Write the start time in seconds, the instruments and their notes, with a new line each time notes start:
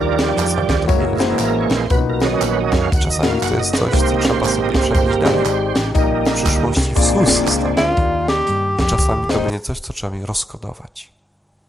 Already playing: fingered electric bass D#2, grand piano D#3 G3 D4 D#4 A#4, french horn section D#3 G3 A#3 D5, tonewheel organ F3 G3 A#4 D5
0.19 tonewheel organ G4, snare, closed hi-hat, tambourine
0.37 fingered electric bass F2, clap, closed hi-hat, tambourine
0.69 fingered electric bass D#2, kick, snare, closed hi-hat, tambourine
0.87 fingered electric bass F#1, tonewheel organ E3 G#3 A#3, french horn section F#3 C#4 E4, grand piano A#3 E4 F#4 C#5, kick, closed hi-hat, tambourine
1.18 grand piano A#3 E4 F#4 C5, snare, closed hi-hat, tambourine
1.39 fingered electric bass A1, tonewheel organ A#4, clap, closed hi-hat, tambourine
1.58 tonewheel organ C#5
1.70 fingered electric bass A#1, snare, closed hi-hat, tambourine
1.75 tonewheel organ C5
1.89 fingered electric bass B1, grand piano A#2 B2 C#4 F#4 B4, french horn section F#3 D#4 F#4, tonewheel organ B4, kick, closed hi-hat, tambourine
1.97 grand piano D#4
2.10 tonewheel organ A#4
2.20 tonewheel organ D#3 F#3, snare, closed hi-hat, tambourine
2.25 tonewheel organ C#4 D5 D#5
2.41 fingered electric bass A#1, tonewheel organ B4, clap, closed hi-hat, tambourine
2.60 tonewheel organ D#5
2.72 fingered electric bass F#2, kick, snare, closed hi-hat, tambourine
2.77 tonewheel organ F5
2.92 fingered electric bass D#2, tonewheel organ F#5, kick, closed hi-hat, tambourine
3.10 tonewheel organ D#5
3.22 grand piano A#3 C#4 F#4 A#4, snare, closed hi-hat, tambourine
3.27 grand piano D#4, tonewheel organ F5
3.42 fingered electric bass F#1, tonewheel organ F#5, clap, closed hi-hat, tambourine
3.59 tonewheel organ D#5
3.73 snare, closed hi-hat, tambourine
3.78 tonewheel organ B4
3.92 fingered electric bass C2, grand piano C3 G#3 D#4 G4 A#4, french horn section G#3 C4 D#4 G4, tonewheel organ A#3 C4 G4 C5, kick, closed hi-hat, tambourine
3.98 grand piano C5
4.10 tonewheel organ D#5
4.24 tonewheel organ C5, snare, closed hi-hat, tambourine
4.42 fingered electric bass G#1, tonewheel organ C5, clap, closed hi-hat, tambourine
4.60 tonewheel organ D#5
4.74 tonewheel organ C5, kick, snare, closed hi-hat, tambourine
4.94 fingered electric bass G1, tonewheel organ C5, kick, closed hi-hat, tambourine
5.11 tonewheel organ A#4
5.25 tonewheel organ G3 A#3 C4, grand piano G#3 D#4 G4 C5, snare, closed hi-hat, tambourine
5.30 tonewheel organ C5, grand piano D5
5.45 fingered electric bass G#1, clap, closed hi-hat, tambourine
5.75 fingered electric bass A1, snare, closed hi-hat, tambourine
5.94 fingered electric bass A#1, grand piano A#2 A#3 D#4 G4 D#5, french horn section G3 A#3 G4, tonewheel organ G3 A#3 D#4, kick, closed hi-hat, tambourine
6.25 snare, closed hi-hat, tambourine
6.45 fingered electric bass D2, kick, clap, closed hi-hat, tambourine
6.76 fingered electric bass C2, kick, snare, closed hi-hat, tambourine
6.95 fingered electric bass A#1, grand piano A#2 A#3 F4 G#4 D5, tonewheel organ G#3 C4 D4, french horn section G#3 D4 F4, kick, closed hi-hat, tambourine
7.26 grand piano A#3 F4 G#4 D5, snare, closed hi-hat, tambourine
7.46 fingered electric bass C#2, grand piano G#4 F5, clap, closed hi-hat, tambourine
7.62 grand piano F4 D5
7.77 fingered electric bass D2, tenor saxophone F4, snare, closed hi-hat, tambourine
7.89 grand piano D4 A#4
7.97 fingered electric bass D#2, grand piano D#3 A#3 D#4 G4 D5, kick, closed hi-hat
8.28 tenor saxophone G4, snare, closed hi-hat
8.47 fingered electric bass G2, closed hi-hat
8.79 fingered electric bass F2, tenor saxophone G4, kick, snare, closed hi-hat
8.98 fingered electric bass D#2, kick, closed hi-hat
9.29 grand piano A#3 D#4 G4 C5, tenor saxophone D#4, snare, closed hi-hat